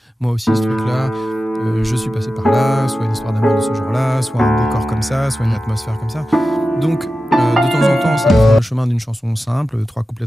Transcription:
0.47 4.35 A2 soft
2.45 3.39 A3 soft
2.45 3.39 C#4 soft
2.45 3.39 G#4 soft
3.42 4.36 A3 soft
3.42 4.36 C#4 soft
3.42 4.36 G#4 soft
4.39 8.26 D2 soft
6.32 7.28 F3 soft
6.32 7.28 D4 soft
6.32 7.28 E4 soft
7.31 8.27 F3 soft
7.31 8.27 D4 soft
7.31 8.28 E4 soft
7.31 7.55 A5 medium
7.31 high tom soft
7.56 7.79 F5 soft
7.81 8.27 C#5 soft
7.81 mid tom medium
8.05 floor tom medium
8.24 8.33 D5 medium
8.30 8.59 A2 medium
8.30 8.59 A3 medium
8.30 8.59 C#5 medium
8.30 kick loud
8.30 floor tom loud
8.30 crash medium

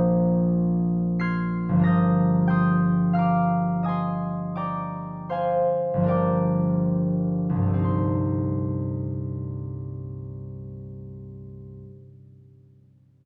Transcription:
0.00 1.81 A#1 soft
0.00 1.70 F3 soft
0.00 1.74 A#3 soft
0.00 1.78 D4 soft
0.00 1.88 C5 soft
0.00 2.22 G5 medium
0.00 1.89 G#5 medium
0.00 1.83 A#5 medium
0.00 1.20 C6 medium
0.00 2.78 D6 soft
0.00 1.84 D#6 medium
0.00 1.19 F6 soft
0.00 1.84 G6 medium
0.00 1.82 A#6 medium
1.19 1.89 C6 medium
1.19 3.13 F6 medium
1.19 1.89 G#6 medium
1.19 1.88 C7 medium
1.69 5.59 G1 soft
1.69 5.62 F3 soft
1.76 5.66 A#3 soft
1.76 5.69 D4 soft
1.82 5.72 A#4 soft
1.82 3.15 A#5 soft
1.82 2.48 D#6 medium
1.82 5.74 A#6 medium
1.87 2.47 G6 soft
2.47 4.55 G5 medium
2.47 3.85 C6 soft
2.47 3.83 D#6 medium
2.47 6.38 G6 medium
3.13 5.29 F5 soft
3.13 4.55 A#5 soft
3.13 7.05 F6 medium
3.19 4.54 D6 soft
3.83 7.73 D#5 soft
3.83 5.29 G#5 soft
3.83 5.07 D#6 medium
3.88 5.28 C6 soft
4.56 6.07 D5 soft
4.56 6.08 G5 soft
4.56 6.08 A#5 soft
4.56 6.07 D6 medium
5.29 9.20 C5 soft
5.29 7.92 F5 soft
5.29 7.92 G#5 soft
5.29 6.68 C6 soft
5.94 7.84 G1 soft
5.94 7.85 F3 soft
6.00 7.87 A#3 soft
6.00 7.88 D4 soft
6.06 7.90 A#4 soft
6.06 7.92 D5 soft
6.06 9.99 G5 soft
6.06 7.91 D6 soft
6.11 7.91 A#5 soft
7.49 11.80 C2 soft
7.55 11.86 G2 soft
7.62 11.92 G3 soft
7.67 11.98 A3 soft
7.74 12.04 C4 soft
7.79 12.10 D#4 soft
7.84 12.14 C6 soft

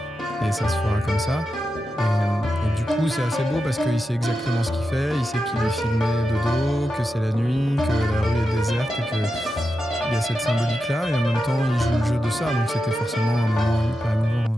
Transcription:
0.00 1.16 D2 medium
0.00 1.77 A2 medium
0.00 0.53 D3 medium
0.00 0.18 D5 soft
0.19 0.57 F4 medium
0.19 tabla te medium
0.30 tabla te medium
0.41 0.62 D5 soft
0.41 tabla ke medium
0.52 2.39 D3 medium
0.52 tabla te medium
0.57 0.64 A4 medium
0.63 1.06 G4 medium
0.63 tabla na medium
0.63 tabla ge medium
0.86 1.07 D5 soft
0.86 tabla te medium
0.97 tabla ge soft
1.08 1.45 A4 medium
1.08 tabla tin medium
1.08 tabla ge medium
1.16 3.62 D2 medium
1.30 1.52 D5 soft
1.46 1.53 A4 medium
1.53 1.98 G4 medium
1.53 tabla te medium
1.64 tabla te medium
1.75 4.25 A2 soft
1.75 1.97 D5 soft
1.75 tabla ke soft
1.87 tabla te soft
1.98 2.43 F4 medium
1.98 tabla na medium
2.20 2.41 D5 soft
2.39 3.01 D3 medium
2.43 2.89 E4 medium
2.43 tabla tin medium
2.43 tabla ge medium
2.65 2.86 D5 soft
2.87 3.11 D4 medium
2.87 tabla na medium
3.01 4.87 D3 medium
3.11 3.34 E4 medium
3.32 3.77 C4 medium
3.32 tabla na medium
3.54 3.76 D5 soft
3.54 tabla ke medium
3.63 6.11 D2 medium
3.77 4.22 D4 medium
3.77 tabla tin medium
4.22 6.72 A2 medium
4.22 4.45 E4 medium
4.22 tabla te medium
4.33 tabla te medium
4.44 4.87 E4 medium
4.44 tabla ke soft
4.56 tabla te medium
4.67 tabla tin medium
4.67 tabla ge medium
4.87 5.50 D3 soft
4.87 5.10 D5 soft
5.11 5.33 F4 medium
5.11 tabla te medium
5.22 tabla te medium
5.34 5.54 G4 medium
5.34 tabla ke medium
5.45 tabla te medium
5.50 7.35 D3 medium
5.56 5.77 A4 medium
5.56 tabla na medium
5.56 tabla ge medium
5.78 5.99 A#4 medium
5.78 tabla te medium
6.00 6.35 A4 medium
6.00 tabla na medium
6.00 tabla ge medium
6.11 8.58 D2 medium
6.23 6.44 D5 soft
6.23 tabla ge soft
6.35 6.46 F4 medium
6.46 7.09 E4 medium
6.46 tabla na medium
6.46 tabla ge medium
6.72 9.20 A2 soft
6.90 7.11 D5 soft
6.90 tabla na medium
7.34 7.96 D3 medium
7.34 tabla te medium
7.45 tabla te medium
7.56 tabla ke medium
7.67 tabla te medium
7.78 7.89 D4 medium
7.78 tabla na medium
7.78 tabla ge medium
7.89 8.01 E4 medium
7.96 9.80 D3 medium
8.00 8.11 F4 medium
8.00 tabla te soft
8.12 8.22 G4 medium
8.12 tabla ge soft
8.23 8.35 A4 medium
8.23 tabla tin medium
8.23 tabla ge medium
8.35 8.42 A#4 medium
8.43 8.56 A4 medium
8.43 8.46 A#4 medium
8.57 11.03 D2 medium
8.57 8.68 A#4 medium
8.67 8.79 C5 medium
8.67 tabla te medium
8.78 8.89 D5 medium
8.78 tabla te medium
8.89 9.01 E5 loud
8.89 tabla ke medium
9.01 9.12 D5 medium
9.01 tabla te medium
9.12 9.24 E5 medium
9.12 tabla te medium
9.20 11.64 A2 medium
9.20 9.35 F5 medium
9.20 tabla te medium
9.34 9.43 E5 medium
9.34 tabla ke soft
9.44 9.57 D5 medium
9.44 9.46 E5 medium
9.44 tabla te medium
9.56 9.79 E5 medium
9.56 tabla tin medium
9.56 tabla ge medium
9.78 10.42 D3 soft
9.78 9.91 F5 medium
9.78 tabla na medium
9.90 9.93 E5 medium
9.90 9.96 F5 medium
9.95 10.01 E5 medium
10.01 10.13 D5 medium
10.01 tabla na medium
10.13 10.24 F5 medium
10.24 10.35 E5 medium
10.35 10.45 D5 medium
10.42 12.27 D3 medium
10.42 10.57 E5 medium
10.46 tabla na medium
10.57 10.69 F5 medium
10.68 10.80 E5 medium
10.68 tabla ke medium
10.80 11.02 D5 medium
10.90 tabla tin medium
11.02 14.47 D2 soft
11.02 11.12 C5 medium
11.12 11.24 D5 medium
11.12 tabla na medium
11.25 11.36 C5 medium
11.34 11.46 A#4 medium
11.34 tabla na medium
11.48 11.58 A4 medium
11.58 11.69 G4 medium
11.64 13.57 A2 medium
11.69 11.79 F4 medium
11.79 11.91 E4 medium
11.79 tabla tin medium
11.79 tabla ge medium
11.92 12.01 D4 medium
12.01 tabla na medium
12.24 12.88 D3 medium
12.24 12.46 F4 medium
12.24 12.44 D5 soft
12.24 tabla te medium
12.34 tabla te medium
12.46 12.68 G4 medium
12.46 12.67 D5 soft
12.46 tabla ke medium
12.57 tabla te medium
12.68 12.90 A4 medium
12.68 12.88 D5 soft
12.68 tabla na medium
12.88 14.19 D3 medium
12.88 13.13 A#4 medium
13.12 13.47 A4 medium
13.12 13.33 D5 soft
13.12 tabla te medium
13.23 tabla te medium
13.35 13.55 D5 soft
13.35 tabla ke medium
13.46 13.58 F4 medium
13.46 tabla te soft
13.56 14.47 A2 medium
13.56 14.20 E4 medium
13.56 tabla na medium
13.56 tabla ge medium
14.01 14.22 D5 soft
14.01 tabla na medium
14.19 14.47 D3 medium
14.23 14.44 D5 soft

